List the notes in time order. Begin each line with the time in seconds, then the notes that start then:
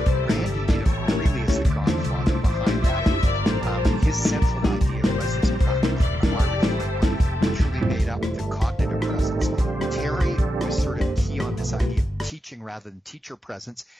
0.06 C2 C3 E4 G4 A4 C5 E5 A5 D6, kick, closed hi-hat
0.28 A1 A#3 D4 E4 A4 A#4 C5, snare, closed hi-hat
0.46 G1 D4 E4 A4, closed hi-hat
0.68 A#3 D4 E4 A4 D5, kick, snare, closed hi-hat
0.86 A1 A2 E4 G4 C#5 G5 C#6, kick, closed hi-hat
1.08 A3 C#4 E4 G4 A#4, snare, closed hi-hat
1.25 C2, kick, closed hi-hat
1.48 C#2 A3 C#4 E4 G4 C#5, kick, snare, closed hi-hat
1.65 D2 D3 C5 D5 E5 D6, kick, closed hi-hat
1.87 E2 A3 C4 D4 E4 F4 A4 C5, snare, closed hi-hat
2.04 C2, closed hi-hat
2.26 A3 D4 E4 F4 C5, kick, snare, closed hi-hat
2.44 A1 E4 F4 C5, kick, closed hi-hat
2.66 A#1 A3 D4 E4 F4 G4, snare, closed hi-hat
2.84 F1 A4 C5 E5, kick, closed hi-hat
3.06 F#1 A3 D4 E4 F4 G4, kick, snare, closed hi-hat
3.23 G1 G2 A#3 F4 G4 A#4 D5 A5, kick, closed hi-hat
3.46 A1 G3 A#3 D4 F4 A4 C5, snare, closed hi-hat
3.62 A#1 F4 A4 C5, closed hi-hat
3.85 G3 A#3 D4 F4 A4, kick, snare, closed hi-hat
4.02 A1 D4 F4 A#4, kick, closed hi-hat
4.24 G3 A#3 D4 F4 A4, snare, closed hi-hat
4.42 A#1, kick, closed hi-hat
4.63 G3 A#3 D4 F4 G4, kick, snare, closed hi-hat
4.81 C2 C3 C5 A#5, kick, closed hi-hat
5.04 G1 G3 A#3 C4 F4 G4 A#4 C5, snare, closed hi-hat
5.20 A1, closed hi-hat
5.42 A#1 G3 A#3 C4 F4 G4, kick, snare, closed hi-hat
5.60 C2 C3 E4 G4 A#4 C5 D5 E5 C6, kick, closed hi-hat
5.83 G3 C4 D4 E4 A#4, snare, closed hi-hat
6.00 D#1 D5, kick, closed hi-hat
6.23 E1 G3 C4 D4 E4 G4 A4 A#4 D5, kick, snare, closed hi-hat
6.39 F1 G4 G5 A5, kick, closed hi-hat
6.62 A1 G3 C4 E4 F4 A4 C5, snare, closed hi-hat
6.80 G1, closed hi-hat
7.02 G3 C4 E4 F4 A4, kick, snare, closed hi-hat
7.20 F1, kick, closed hi-hat
7.41 G3 C4 E4 F4 A4, snare, closed hi-hat
7.60 D#1, kick, snare
7.80 E1 G3 C4 E4 F4 C5, mid tom
7.91 floor tom
7.98 F1 E3 G3 A3, kick, closed hi-hat
8.21 E1 A3 E4 F4 C5, cross-stick, closed hi-hat
8.39 G1 E5 A5, closed hi-hat
8.61 C5 F5, kick, cross-stick, closed hi-hat
8.78 A1 A2 D#3 G3 A3 C4 D#4 A4, kick, closed hi-hat
9.00 A3 D#4 F4 C5, cross-stick, closed hi-hat
9.09 A3 D#4 F4 D5
9.19 G#1, kick, closed hi-hat
9.40 A1 A3 D#4 F4 C5, kick, cross-stick, closed hi-hat
9.56 A#1 A#2 D3 G3 C4 F4 G4 C5, kick, closed hi-hat
9.80 D2 A#3 D4 G4 C5, cross-stick, closed hi-hat
9.97 C2 F4 G4 C5, closed hi-hat
10.20 A#3 D4 G4 C5, kick, cross-stick, closed hi-hat
10.38 A#1 C4 D4 A4, kick, closed hi-hat
10.60 A#3 D4 G4 C5, cross-stick, closed hi-hat
10.68 A#3 D4 G4 C5
10.78 F1, kick, closed hi-hat
10.99 F#1 A#3 D4 G4 C5, kick, cross-stick, closed hi-hat
11.16 G1 G2 F3 A3 B3, kick, closed hi-hat
11.39 A1 A3 F4 G4 B4, cross-stick, closed hi-hat
11.57 B1, closed hi-hat
11.79 A3 F4 G4 B4, kick, cross-stick, closed hi-hat
11.97 G1, kick, closed hi-hat
12.20 A4 D5, cross-stick, closed hi-hat